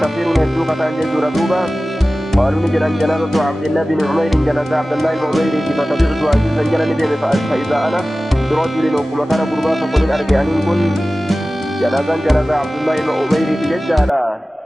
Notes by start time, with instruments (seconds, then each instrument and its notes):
Already playing: nylon-string guitar A2 C4 E4
0.02 nylon-string guitar A3, tenor saxophone D4, ride
0.35 nylon-string guitar C3, cello C3, tenor saxophone C4, kick, ride
0.68 nylon-string guitar C4, ride
1.00 tenor saxophone C4, nylon-string guitar E4, ride
1.34 nylon-string guitar G3, tenor saxophone E4, snare, ride
1.66 nylon-string guitar E4, ride
2.00 nylon-string guitar G3, tenor saxophone D4, kick, ride
2.32 nylon-string guitar G2, cello G2, tenor saxophone B3, kick, ride
2.67 nylon-string guitar B3, ride
2.99 nylon-string guitar D4, ride
3.33 nylon-string guitar G3, snare, ride
3.65 nylon-string guitar D4, ride
3.99 nylon-string guitar G3, tenor saxophone D4, ride
4.32 nylon-string guitar C3, cello C3, steel-string acoustic guitar C3 G3 C4 E4 G4, tenor saxophone C4, kick, ride
4.49 steel-string acoustic guitar C4 E4 G4
4.66 nylon-string guitar C4, ride
4.82 steel-string acoustic guitar C4 E4 G4
4.99 steel-string acoustic guitar G3 C4 E4 G4, nylon-string guitar E4, ride
5.32 steel-string acoustic guitar C3 G3 C4 E4 G4, nylon-string guitar G3, snare, ride
5.36 tenor saxophone E4
5.49 steel-string acoustic guitar C4 E4 G4
5.66 nylon-string guitar E4, ride
5.83 steel-string acoustic guitar C4 E4 G4
6.00 steel-string acoustic guitar G3 C4 E4 G4, nylon-string guitar G3, kick, ride
6.32 steel-string acoustic guitar A2 E3 A3 C4 E4 A4, nylon-string guitar A2, cello A2, tenor saxophone D4, kick, ride
6.49 steel-string acoustic guitar A3 C4 E4 A4
6.66 nylon-string guitar C4, ride
6.82 steel-string acoustic guitar A3 C4 E4 A4
6.99 steel-string acoustic guitar A3 C4 E4 A4, nylon-string guitar E4, ride
7.03 tenor saxophone C4
7.32 steel-string acoustic guitar A2 E3 A3 C4 E4 A4, nylon-string guitar A3, tenor saxophone C4, snare, ride
7.49 steel-string acoustic guitar A3 C4 E4 A4
7.64 nylon-string guitar E4, ride
7.81 steel-string acoustic guitar A3 C4 E4 A4
7.98 steel-string acoustic guitar A3 C4 E4 A4, nylon-string guitar A3, tenor saxophone D4, ride
8.31 steel-string acoustic guitar C3 G3 C4 E4 G4, nylon-string guitar C3, cello C3, tenor saxophone C4, kick, ride
8.47 steel-string acoustic guitar C4 E4 G4
8.64 nylon-string guitar C4, ride
8.79 steel-string acoustic guitar C4 E4 G4
8.96 steel-string acoustic guitar G3 C4 E4 G4, nylon-string guitar E4, ride
9.30 steel-string acoustic guitar C3 G3 C4 E4 G4, nylon-string guitar G3, tenor saxophone E4, snare, ride
9.45 steel-string acoustic guitar C4 E4 G4
9.63 nylon-string guitar E4, ride
9.78 steel-string acoustic guitar C4 E4 G4
9.95 steel-string acoustic guitar G3 C4 E4 G4, nylon-string guitar G3, kick, ride
10.29 steel-string acoustic guitar G2 D3 G3 B3 D4 G4, cello G2, nylon-string guitar G2, tenor saxophone D4, kick, ride
10.45 steel-string acoustic guitar G3 B3 D4 G4
10.61 nylon-string guitar B3, ride
10.78 steel-string acoustic guitar G3 B3 D4 G4
10.95 steel-string acoustic guitar G3 B3 D4 G4, nylon-string guitar D4, tenor saxophone F4, ride
11.28 steel-string acoustic guitar G2 D3 G3 B3 D4 G4, nylon-string guitar G3, tenor saxophone G4, snare, ride
11.46 steel-string acoustic guitar G3 B3 D4 G4
11.62 nylon-string guitar D4, ride
11.78 steel-string acoustic guitar G3 B3 D4 G4
11.96 nylon-string guitar G3, steel-string acoustic guitar G3 B3 D4 G4, tenor saxophone D4, ride
12.29 nylon-string guitar C3, steel-string acoustic guitar C3 G3 C4 E4 G4, cello C3, tenor saxophone C4, kick, ride
12.46 steel-string acoustic guitar C4 E4 G4
12.63 nylon-string guitar C4, ride
12.80 steel-string acoustic guitar C4 E4 G4
12.97 steel-string acoustic guitar G3 C4 E4 G4, nylon-string guitar E4, ride
13.30 steel-string acoustic guitar C3 G3 C4 E4 G4, nylon-string guitar G3, tenor saxophone E4, snare, ride
13.47 steel-string acoustic guitar C4 E4 G4
13.64 nylon-string guitar E4, ride
13.81 steel-string acoustic guitar C4 E4 G4
13.97 steel-string acoustic guitar G3 C4 E4 G4, nylon-string guitar G3, kick, ride